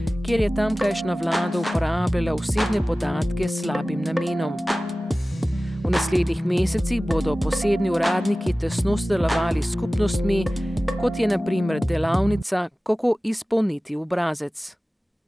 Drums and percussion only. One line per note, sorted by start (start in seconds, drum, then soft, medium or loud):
0.07 closed hi-hat medium
0.28 closed hi-hat medium
0.70 closed hi-hat soft
0.77 closed hi-hat medium
0.81 cross-stick loud
0.81 closed hi-hat medium
0.91 closed hi-hat medium
1.23 closed hi-hat medium
1.33 clap loud
1.54 open hi-hat medium
1.65 clap medium
1.75 closed hi-hat medium
2.07 closed hi-hat medium
2.38 closed hi-hat medium
2.59 clap loud
2.59 closed hi-hat medium
2.66 closed hi-hat medium
2.73 closed hi-hat medium
3.00 closed hi-hat medium
3.22 closed hi-hat medium
3.43 closed hi-hat medium
3.64 closed hi-hat medium
3.75 cross-stick medium
4.06 closed hi-hat medium
4.17 cross-stick loud
4.27 closed hi-hat medium
4.59 closed hi-hat medium
4.69 clap loud
4.89 closed hi-hat medium
5.11 closed hi-hat medium
5.11 crash loud
5.43 closed hi-hat medium
5.95 clap loud
5.95 closed hi-hat medium
6.15 closed hi-hat medium
6.27 closed hi-hat medium
6.57 closed hi-hat medium
6.79 closed hi-hat medium
7.11 cross-stick medium
7.11 closed hi-hat medium
7.21 closed hi-hat medium
7.41 closed hi-hat medium
7.53 cross-stick loud
7.53 closed hi-hat medium
7.94 closed hi-hat medium
8.04 clap loud
8.25 closed hi-hat medium
8.46 closed hi-hat medium
8.79 closed hi-hat medium
9.30 clap loud
9.30 closed hi-hat medium
9.51 closed hi-hat medium
9.62 closed hi-hat medium
9.93 closed hi-hat medium
10.14 closed hi-hat medium
10.46 cross-stick medium
10.46 closed hi-hat medium
10.56 closed hi-hat medium
10.77 closed hi-hat medium
10.88 cross-stick loud
10.88 closed hi-hat medium
11.30 closed hi-hat medium
11.82 closed hi-hat medium
12.14 closed hi-hat medium